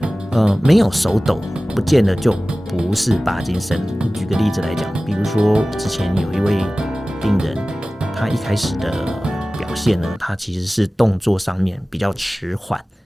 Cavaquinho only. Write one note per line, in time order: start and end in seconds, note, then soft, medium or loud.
4.33 4.62 E4 medium
4.33 4.63 G4 medium
4.33 4.63 B4 medium
4.33 4.64 D5 medium
4.63 4.76 E4 soft
4.63 4.76 G4 medium
4.63 4.77 B4 medium
4.63 4.77 D5 medium
4.77 4.87 E4 medium
4.77 4.87 G4 medium
4.77 4.88 B4 medium
4.77 4.88 D5 medium
5.11 5.24 G4 soft
5.11 5.25 B4 soft
5.11 5.25 D5 medium
5.24 5.54 E4 medium
5.24 5.55 G4 medium
5.24 5.55 B4 medium
5.24 5.55 D5 medium
5.56 5.70 E4 medium
5.56 5.71 G4 medium
5.56 5.71 B4 medium
5.56 5.71 D5 medium
5.73 5.85 G4 soft
5.73 5.85 B4 medium
5.73 5.86 D5 soft
5.85 5.98 E4 soft
5.85 5.98 G4 soft
5.85 5.99 B4 medium
5.85 5.99 D5 medium
5.99 6.10 E4 medium
5.99 6.10 G4 medium
5.99 6.10 B4 medium
5.99 6.10 D5 medium
6.33 6.46 G4 soft
6.33 6.47 B4 soft
6.33 6.47 D5 soft
6.47 6.62 E4 medium
6.47 6.62 G4 medium
6.47 6.61 B4 medium
6.47 6.60 D5 medium
6.61 6.77 G4 soft
6.61 6.77 B4 soft
6.61 6.77 D5 soft
6.78 7.06 E4 medium
6.78 7.07 A#4 medium
6.78 7.08 C5 medium
6.78 7.08 E5 medium
7.08 7.21 E4 soft
7.08 7.21 A#4 soft
7.08 7.21 C5 medium
7.08 7.22 E5 soft
7.22 7.33 E4 medium
7.22 7.33 A#4 medium
7.22 7.33 C5 medium
7.22 7.33 E5 medium
7.56 7.68 A#4 soft
7.56 7.69 C5 soft
7.56 7.69 E5 medium
7.69 8.00 E4 medium
7.69 8.00 A#4 medium
7.69 8.00 C5 medium
7.69 8.00 E5 medium
8.01 8.16 E4 medium
8.01 8.16 A#4 medium
8.01 8.16 C5 medium
8.01 8.15 E5 medium
8.16 8.31 A#4 soft
8.16 8.31 C5 soft
8.16 8.31 E5 medium
8.31 8.44 E4 medium
8.31 8.44 A#4 soft
8.31 8.45 C5 soft
8.31 8.45 E5 medium
8.45 8.56 E4 medium
8.45 8.56 A#4 medium
8.45 8.56 C5 medium
8.45 8.56 E5 medium
8.80 8.93 A#4 soft
8.80 8.93 C5 soft
8.80 8.93 E5 soft
8.93 9.08 E4 medium
8.93 9.08 A#4 medium
8.93 9.07 C5 medium
8.93 9.06 E5 medium
9.08 9.24 A#4 soft
9.08 9.23 C5 soft
9.08 9.23 E5 soft
9.26 9.53 F#4 medium
9.26 9.55 A4 medium
9.26 9.55 C#5 medium
9.26 9.56 D5 medium
9.55 9.68 F#4 medium
9.55 9.68 A4 soft
9.55 9.68 C#5 medium
9.55 9.69 D5 medium
9.69 9.79 F#4 medium
9.69 9.79 A4 medium
9.69 9.79 C#5 medium
9.69 9.80 D5 medium
10.03 10.16 A4 soft
10.03 10.16 C#5 soft
10.03 10.16 D5 medium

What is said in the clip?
呃，没有手抖，不见得就不是帕金森。举个例子来讲，比如说我之前有一位病人，他一开始的表现呢，他其实是动作上面比较迟缓